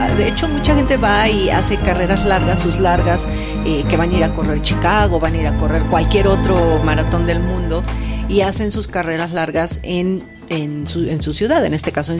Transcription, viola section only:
0, 0, Header, 1, 2, 480
1, 0, Start_track
1, 0, Key_signature, 0, "minor"
1, 0, Tempo, 576923
1, 553, Time_signature, 4, 2, 24, 8
1, 8138, End_track
2, 0, Start_track
2, 0, Title_t, "Viola section"
2, 0, Program_c, 0, 48
2, 71, Note_on_c, 0, 60, 79
2, 71, Note_on_c, 0, 65, 96
2, 295, Note_off_c, 0, 60, 0
2, 295, Note_off_c, 0, 65, 0
2, 549, Note_on_c, 0, 60, 92
2, 549, Note_on_c, 0, 63, 85
2, 774, Note_off_c, 0, 60, 0
2, 774, Note_off_c, 0, 63, 0
2, 797, Note_on_c, 0, 56, 58
2, 798, Note_on_c, 0, 60, 64
2, 864, Note_off_c, 0, 56, 0
2, 864, Note_off_c, 0, 60, 0
2, 1035, Note_on_c, 0, 56, 64
2, 1037, Note_on_c, 0, 51, 57
2, 1102, Note_off_c, 0, 56, 0
2, 1103, Note_off_c, 0, 51, 0
2, 1272, Note_on_c, 0, 60, 82
2, 1272, Note_on_c, 0, 63, 91
2, 1496, Note_off_c, 0, 60, 0
2, 1496, Note_off_c, 0, 63, 0
2, 1511, Note_on_c, 0, 56, 59
2, 1514, Note_on_c, 0, 60, 56
2, 1578, Note_off_c, 0, 56, 0
2, 1581, Note_off_c, 0, 60, 0
2, 1755, Note_on_c, 0, 51, 59
2, 1755, Note_on_c, 0, 56, 62
2, 1822, Note_off_c, 0, 51, 0
2, 1822, Note_off_c, 0, 56, 0
2, 1989, Note_on_c, 0, 60, 79
2, 1991, Note_on_c, 0, 63, 70
2, 2214, Note_off_c, 0, 60, 0
2, 2215, Note_off_c, 0, 63, 0
2, 2475, Note_on_c, 0, 63, 83
2, 2477, Note_on_c, 0, 60, 78
2, 2697, Note_off_c, 0, 63, 0
2, 2698, Note_off_c, 0, 60, 0
2, 2717, Note_on_c, 0, 56, 59
2, 2717, Note_on_c, 0, 60, 64
2, 2783, Note_off_c, 0, 56, 0
2, 2783, Note_off_c, 0, 60, 0
2, 2958, Note_on_c, 0, 56, 55
2, 2960, Note_on_c, 0, 51, 54
2, 3024, Note_off_c, 0, 56, 0
2, 3026, Note_off_c, 0, 51, 0
2, 3202, Note_on_c, 0, 63, 69
2, 3203, Note_on_c, 0, 60, 70
2, 3421, Note_off_c, 0, 60, 0
2, 3421, Note_off_c, 0, 63, 0
2, 3438, Note_on_c, 0, 60, 54
2, 3439, Note_on_c, 0, 56, 57
2, 3504, Note_off_c, 0, 60, 0
2, 3505, Note_off_c, 0, 56, 0
2, 3676, Note_on_c, 0, 56, 65
2, 3677, Note_on_c, 0, 51, 60
2, 3743, Note_off_c, 0, 56, 0
2, 3744, Note_off_c, 0, 51, 0
2, 3913, Note_on_c, 0, 60, 80
2, 3914, Note_on_c, 0, 63, 79
2, 4137, Note_off_c, 0, 60, 0
2, 4137, Note_off_c, 0, 63, 0
2, 4396, Note_on_c, 0, 64, 78
2, 4400, Note_on_c, 0, 60, 79
2, 6947, Note_off_c, 0, 64, 0
2, 6949, Note_off_c, 0, 60, 0
2, 8138, End_track
0, 0, End_of_file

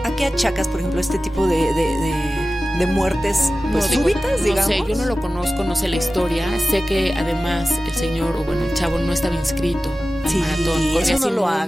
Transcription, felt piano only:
0, 0, Header, 1, 2, 480
1, 0, Start_track
1, 0, Tempo, 508475
1, 77, Time_signature, 4, 2, 24, 8
1, 10553, End_track
2, 0, Start_track
2, 0, Title_t, "Felt piano"
2, 0, Program_c, 0, 0
2, 77, Note_on_c, 0, 63, 89
2, 215, Note_off_c, 0, 63, 0
2, 314, Note_on_c, 0, 65, 82
2, 452, Note_off_c, 0, 65, 0
2, 555, Note_on_c, 0, 63, 78
2, 693, Note_off_c, 0, 63, 0
2, 796, Note_on_c, 0, 61, 78
2, 934, Note_off_c, 0, 61, 0
2, 1035, Note_on_c, 0, 63, 98
2, 1173, Note_off_c, 0, 63, 0
2, 1274, Note_on_c, 0, 61, 79
2, 1412, Note_off_c, 0, 61, 0
2, 1514, Note_on_c, 0, 63, 89
2, 1653, Note_off_c, 0, 63, 0
2, 1753, Note_on_c, 0, 61, 83
2, 1892, Note_off_c, 0, 61, 0
2, 1990, Note_on_c, 0, 63, 88
2, 2130, Note_off_c, 0, 63, 0
2, 2232, Note_on_c, 0, 65, 77
2, 2371, Note_off_c, 0, 65, 0
2, 2469, Note_on_c, 0, 63, 78
2, 2609, Note_off_c, 0, 63, 0
2, 2707, Note_on_c, 0, 61, 78
2, 2848, Note_off_c, 0, 61, 0
2, 2952, Note_on_c, 0, 63, 91
2, 3091, Note_off_c, 0, 63, 0
2, 3194, Note_on_c, 0, 61, 81
2, 3333, Note_off_c, 0, 61, 0
2, 3434, Note_on_c, 0, 63, 87
2, 3572, Note_off_c, 0, 63, 0
2, 3673, Note_on_c, 0, 59, 83
2, 3812, Note_off_c, 0, 59, 0
2, 3916, Note_on_c, 0, 63, 99
2, 4054, Note_off_c, 0, 63, 0
2, 4159, Note_on_c, 0, 65, 84
2, 4296, Note_off_c, 0, 65, 0
2, 4398, Note_on_c, 0, 63, 80
2, 4536, Note_off_c, 0, 63, 0
2, 4638, Note_on_c, 0, 61, 86
2, 4775, Note_off_c, 0, 61, 0
2, 4876, Note_on_c, 0, 63, 95
2, 5014, Note_off_c, 0, 63, 0
2, 5117, Note_on_c, 0, 61, 85
2, 5255, Note_off_c, 0, 61, 0
2, 5353, Note_on_c, 0, 63, 88
2, 5492, Note_off_c, 0, 63, 0
2, 5596, Note_on_c, 0, 59, 85
2, 5734, Note_off_c, 0, 59, 0
2, 5829, Note_on_c, 0, 63, 102
2, 5969, Note_off_c, 0, 63, 0
2, 6070, Note_on_c, 0, 65, 84
2, 6210, Note_off_c, 0, 65, 0
2, 6314, Note_on_c, 0, 63, 87
2, 6452, Note_off_c, 0, 63, 0
2, 6557, Note_on_c, 0, 61, 80
2, 6694, Note_off_c, 0, 61, 0
2, 6797, Note_on_c, 0, 63, 98
2, 6935, Note_off_c, 0, 63, 0
2, 7037, Note_on_c, 0, 61, 86
2, 7175, Note_off_c, 0, 61, 0
2, 7272, Note_on_c, 0, 63, 87
2, 7411, Note_off_c, 0, 63, 0
2, 7516, Note_on_c, 0, 59, 80
2, 7654, Note_off_c, 0, 59, 0
2, 7756, Note_on_c, 0, 63, 94
2, 7894, Note_off_c, 0, 63, 0
2, 7997, Note_on_c, 0, 65, 89
2, 8134, Note_off_c, 0, 65, 0
2, 8231, Note_on_c, 0, 63, 82
2, 8371, Note_off_c, 0, 63, 0
2, 8472, Note_on_c, 0, 61, 81
2, 8611, Note_off_c, 0, 61, 0
2, 8713, Note_on_c, 0, 63, 100
2, 8852, Note_off_c, 0, 63, 0
2, 8953, Note_on_c, 0, 61, 84
2, 9092, Note_off_c, 0, 61, 0
2, 9193, Note_on_c, 0, 63, 85
2, 9332, Note_off_c, 0, 63, 0
2, 9434, Note_on_c, 0, 61, 79
2, 9573, Note_off_c, 0, 61, 0
2, 9675, Note_on_c, 0, 63, 96
2, 9813, Note_off_c, 0, 63, 0
2, 9917, Note_on_c, 0, 65, 79
2, 10054, Note_off_c, 0, 65, 0
2, 10152, Note_on_c, 0, 63, 81
2, 10291, Note_off_c, 0, 63, 0
2, 10394, Note_on_c, 0, 61, 81
2, 10532, Note_off_c, 0, 61, 0
2, 10553, End_track
0, 0, End_of_file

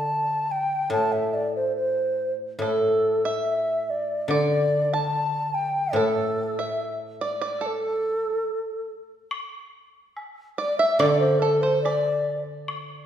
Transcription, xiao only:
0, 0, Header, 1, 2, 480
1, 0, Start_track
1, 0, Tempo, 839161
1, 525, Time_signature, 2, 2, 24, 8
1, 7469, End_track
2, 0, Start_track
2, 0, Title_t, "Xiao"
2, 0, Program_c, 0, 77
2, 0, Note_on_c, 0, 81, 82
2, 293, Note_on_c, 0, 79, 79
2, 302, Note_off_c, 0, 81, 0
2, 525, Note_off_c, 0, 79, 0
2, 528, Note_on_c, 0, 81, 86
2, 642, Note_on_c, 0, 76, 73
2, 651, Note_off_c, 0, 81, 0
2, 768, Note_on_c, 0, 74, 76
2, 776, Note_off_c, 0, 76, 0
2, 888, Note_off_c, 0, 74, 0
2, 892, Note_on_c, 0, 72, 68
2, 1002, Note_off_c, 0, 72, 0
2, 1006, Note_on_c, 0, 72, 75
2, 1348, Note_off_c, 0, 72, 0
2, 1502, Note_on_c, 0, 69, 74
2, 1862, Note_on_c, 0, 76, 73
2, 1870, Note_off_c, 0, 69, 0
2, 2232, Note_on_c, 0, 74, 64
2, 2241, Note_off_c, 0, 76, 0
2, 2462, Note_off_c, 0, 74, 0
2, 2468, Note_on_c, 0, 74, 91
2, 2822, Note_on_c, 0, 81, 87
2, 2831, Note_off_c, 0, 74, 0
2, 3171, Note_on_c, 0, 79, 75
2, 3179, Note_off_c, 0, 81, 0
2, 3416, Note_on_c, 0, 69, 81
2, 3424, Note_off_c, 0, 79, 0
2, 3777, Note_on_c, 0, 76, 70
2, 3786, Note_off_c, 0, 69, 0
2, 3977, Note_off_c, 0, 76, 0
2, 4145, Note_on_c, 0, 74, 70
2, 4248, Note_off_c, 0, 74, 0
2, 4262, Note_on_c, 0, 74, 67
2, 4385, Note_on_c, 0, 69, 80
2, 4393, Note_off_c, 0, 74, 0
2, 5100, Note_off_c, 0, 69, 0
2, 6055, Note_on_c, 0, 74, 82
2, 6165, Note_off_c, 0, 74, 0
2, 6168, Note_on_c, 0, 76, 81
2, 6293, Note_on_c, 0, 74, 90
2, 6302, Note_off_c, 0, 76, 0
2, 6329, Note_on_c, 0, 76, 70
2, 6337, Note_off_c, 0, 74, 0
2, 6344, Note_on_c, 0, 74, 95
2, 6353, Note_off_c, 0, 76, 0
2, 6403, Note_off_c, 0, 74, 0
2, 6406, Note_on_c, 0, 72, 80
2, 6519, Note_on_c, 0, 69, 71
2, 6528, Note_off_c, 0, 72, 0
2, 6644, Note_on_c, 0, 72, 77
2, 6652, Note_off_c, 0, 69, 0
2, 6757, Note_off_c, 0, 72, 0
2, 6761, Note_on_c, 0, 74, 79
2, 7101, Note_off_c, 0, 74, 0
2, 7469, End_track
0, 0, End_of_file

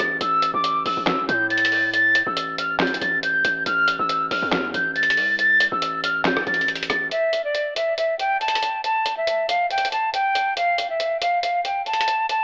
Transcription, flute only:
0, 0, Header, 1, 2, 480
1, 0, Start_track
1, 0, Key_signature, 0, "minor"
1, 0, Tempo, 431655
1, 231, Time_signature, 4, 2, 24, 8
1, 13824, End_track
2, 0, Start_track
2, 0, Title_t, "Flute"
2, 0, Program_c, 0, 73
2, 0, Note_on_c, 0, 93, 82
2, 218, Note_off_c, 0, 93, 0
2, 232, Note_on_c, 0, 88, 111
2, 577, Note_off_c, 0, 88, 0
2, 601, Note_on_c, 0, 86, 85
2, 932, Note_off_c, 0, 86, 0
2, 955, Note_on_c, 0, 88, 82
2, 1180, Note_off_c, 0, 88, 0
2, 1192, Note_on_c, 0, 88, 89
2, 1418, Note_off_c, 0, 88, 0
2, 1433, Note_on_c, 0, 91, 84
2, 1659, Note_off_c, 0, 91, 0
2, 1672, Note_on_c, 0, 93, 91
2, 2123, Note_off_c, 0, 93, 0
2, 2151, Note_on_c, 0, 93, 108
2, 2496, Note_off_c, 0, 93, 0
2, 2517, Note_on_c, 0, 88, 78
2, 2849, Note_off_c, 0, 88, 0
2, 2872, Note_on_c, 0, 89, 81
2, 3098, Note_off_c, 0, 89, 0
2, 3113, Note_on_c, 0, 91, 83
2, 3339, Note_off_c, 0, 91, 0
2, 3353, Note_on_c, 0, 93, 77
2, 3579, Note_off_c, 0, 93, 0
2, 3594, Note_on_c, 0, 91, 89
2, 4044, Note_off_c, 0, 91, 0
2, 4071, Note_on_c, 0, 89, 103
2, 4416, Note_off_c, 0, 89, 0
2, 4438, Note_on_c, 0, 88, 76
2, 4770, Note_off_c, 0, 88, 0
2, 4790, Note_on_c, 0, 89, 86
2, 5017, Note_off_c, 0, 89, 0
2, 5031, Note_on_c, 0, 89, 78
2, 5258, Note_off_c, 0, 89, 0
2, 5272, Note_on_c, 0, 91, 77
2, 5499, Note_off_c, 0, 91, 0
2, 5512, Note_on_c, 0, 93, 91
2, 5963, Note_off_c, 0, 93, 0
2, 5991, Note_on_c, 0, 93, 103
2, 6336, Note_off_c, 0, 93, 0
2, 6357, Note_on_c, 0, 88, 83
2, 6689, Note_off_c, 0, 88, 0
2, 6711, Note_on_c, 0, 89, 90
2, 6938, Note_off_c, 0, 89, 0
2, 6952, Note_on_c, 0, 91, 81
2, 7179, Note_off_c, 0, 91, 0
2, 7190, Note_on_c, 0, 93, 81
2, 7454, Note_off_c, 0, 93, 0
2, 7670, Note_on_c, 0, 93, 83
2, 7897, Note_off_c, 0, 93, 0
2, 7909, Note_on_c, 0, 76, 101
2, 8255, Note_off_c, 0, 76, 0
2, 8278, Note_on_c, 0, 74, 80
2, 8610, Note_off_c, 0, 74, 0
2, 8632, Note_on_c, 0, 76, 79
2, 8858, Note_off_c, 0, 76, 0
2, 8871, Note_on_c, 0, 76, 84
2, 9098, Note_off_c, 0, 76, 0
2, 9110, Note_on_c, 0, 79, 79
2, 9337, Note_off_c, 0, 79, 0
2, 9351, Note_on_c, 0, 81, 89
2, 9802, Note_off_c, 0, 81, 0
2, 9831, Note_on_c, 0, 81, 99
2, 10177, Note_off_c, 0, 81, 0
2, 10198, Note_on_c, 0, 76, 75
2, 10530, Note_off_c, 0, 76, 0
2, 10553, Note_on_c, 0, 77, 77
2, 10779, Note_off_c, 0, 77, 0
2, 10793, Note_on_c, 0, 79, 80
2, 11019, Note_off_c, 0, 79, 0
2, 11031, Note_on_c, 0, 81, 72
2, 11258, Note_off_c, 0, 81, 0
2, 11274, Note_on_c, 0, 79, 80
2, 11724, Note_off_c, 0, 79, 0
2, 11753, Note_on_c, 0, 77, 105
2, 12097, Note_off_c, 0, 77, 0
2, 12120, Note_on_c, 0, 76, 75
2, 12451, Note_off_c, 0, 76, 0
2, 12472, Note_on_c, 0, 77, 82
2, 12698, Note_off_c, 0, 77, 0
2, 12710, Note_on_c, 0, 77, 72
2, 12937, Note_off_c, 0, 77, 0
2, 12952, Note_on_c, 0, 79, 73
2, 13178, Note_off_c, 0, 79, 0
2, 13191, Note_on_c, 0, 81, 86
2, 13642, Note_off_c, 0, 81, 0
2, 13672, Note_on_c, 0, 81, 98
2, 13824, Note_off_c, 0, 81, 0
2, 13824, End_track
0, 0, End_of_file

